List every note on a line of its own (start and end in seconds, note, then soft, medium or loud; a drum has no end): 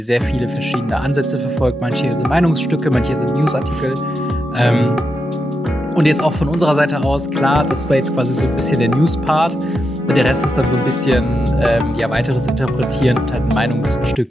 0.19 1.87 D3 medium
0.19 1.88 F#3 medium
0.19 1.88 A3 medium
0.19 5.62 B3 medium
0.19 5.63 F#4 medium
0.19 2.91 C#5 medium
0.19 kick medium
0.19 cabasa soft
0.23 1.89 C#4 medium
0.55 cabasa medium
0.74 cross-stick medium
0.74 cabasa soft
0.89 kick medium
0.89 cabasa soft
1.23 cabasa medium
1.43 cabasa soft
1.57 kick medium
1.57 cabasa soft
1.90 2.04 D3 medium
1.90 2.05 F#3 medium
1.90 2.05 A3 medium
1.90 2.05 C#4 medium
1.90 cabasa medium
2.11 cabasa soft
2.25 kick medium
2.25 cross-stick medium
2.25 cabasa soft
2.59 cabasa medium
2.79 cabasa soft
2.91 4.60 D3 medium
2.91 4.60 F#3 medium
2.91 4.61 A3 medium
2.91 5.63 D6 medium
2.91 kick medium
2.91 cabasa soft
2.96 4.62 C#4 medium
3.28 cabasa medium
3.47 cross-stick medium
3.47 cabasa soft
3.62 kick medium
3.62 cabasa soft
3.96 cabasa medium
4.15 cabasa soft
4.30 kick medium
4.30 cabasa soft
4.63 4.77 D3 medium
4.63 4.77 F#3 medium
4.63 4.78 A3 medium
4.63 4.78 C#4 medium
4.63 cabasa medium
4.83 cabasa soft
4.98 kick loud
4.98 cross-stick medium
4.98 cabasa soft
5.32 cabasa medium
5.52 cabasa soft
5.64 7.32 E3 medium
5.64 11.08 F#3 medium
5.64 7.33 G#3 medium
5.64 7.34 A#3 medium
5.64 11.08 C#4 medium
5.64 7.34 C#4 medium
5.64 11.08 G#4 medium
5.64 kick loud
5.64 cabasa soft
6.00 cabasa medium
6.19 cross-stick medium
6.19 cabasa soft
6.34 kick medium
6.34 cabasa soft
6.54 cajon slap medium
6.69 cabasa medium
6.88 cabasa soft
7.03 kick medium
7.03 cabasa soft
7.36 7.50 E3 medium
7.36 7.50 G#3 medium
7.36 7.50 A#3 medium
7.36 7.51 C#4 medium
7.36 cabasa medium
7.55 cajon bass medium
7.55 cabasa soft
7.71 kick loud
7.71 cross-stick medium
7.71 cabasa soft
8.05 cabasa medium
8.25 cabasa soft
8.37 10.05 E3 medium
8.37 10.06 G#3 medium
8.37 10.06 A#3 medium
8.37 10.07 C#4 medium
8.37 kick loud
8.37 cabasa soft
8.59 cajon bass medium
8.73 cabasa medium
8.93 cross-stick medium
8.93 cabasa soft
9.07 kick medium
9.07 cabasa soft
9.27 cajon slap medium
9.27 cabasa soft
9.41 cabasa medium
9.61 cabasa soft
9.75 kick loud
9.75 swell medium
9.75 cabasa soft
9.95 cabasa soft
10.09 10.22 E3 medium
10.09 10.23 G#3 medium
10.09 10.23 A#3 medium
10.09 10.24 C#4 loud
10.09 cabasa medium
10.28 cajon bass medium
10.28 cabasa soft
10.44 kick loud
10.44 cross-stick medium
10.44 cabasa soft
10.63 cajon bass loud
10.63 cabasa soft
10.77 cabasa medium
10.97 cabasa soft
11.10 11.60 B1 medium
11.10 12.78 D3 medium
11.10 14.15 D3 medium
11.10 12.78 F#3 medium
11.10 14.15 A3 medium
11.10 11.30 A3 medium
11.10 12.79 A3 medium
11.10 14.15 B4 medium
11.10 kick medium
11.10 cabasa soft
11.14 12.80 C#4 medium
11.46 cabasa medium
11.65 11.78 B1 medium
11.65 cross-stick medium
11.65 cabasa soft
11.80 11.91 D4 medium
11.80 kick medium
11.80 cabasa soft
11.99 cajon slap medium
12.14 12.62 B1 medium
12.14 cabasa medium
12.34 cabasa soft
12.48 12.67 A3 medium
12.48 kick medium
12.48 cabasa soft
12.68 12.95 B1 medium
12.68 12.82 F#4 medium
12.81 12.95 D3 medium
12.81 12.95 F#3 medium
12.81 12.96 A3 medium
12.81 13.01 A3 loud
12.81 12.96 C#4 medium
12.81 cabasa medium
13.02 13.14 B1 medium
13.02 cajon bass medium
13.02 cabasa soft
13.16 13.27 D4 medium
13.16 kick loud
13.16 cross-stick medium
13.16 cabasa soft
13.36 13.48 B1 medium
13.51 14.15 A3 medium
13.51 cabasa medium
13.70 cabasa soft
13.83 14.15 B1 medium
13.83 14.15 D3 medium
13.83 14.15 F#3 medium
13.83 14.15 A3 medium
13.83 kick loud
13.83 cabasa soft
13.87 14.15 C#4 loud
14.04 cajon bass medium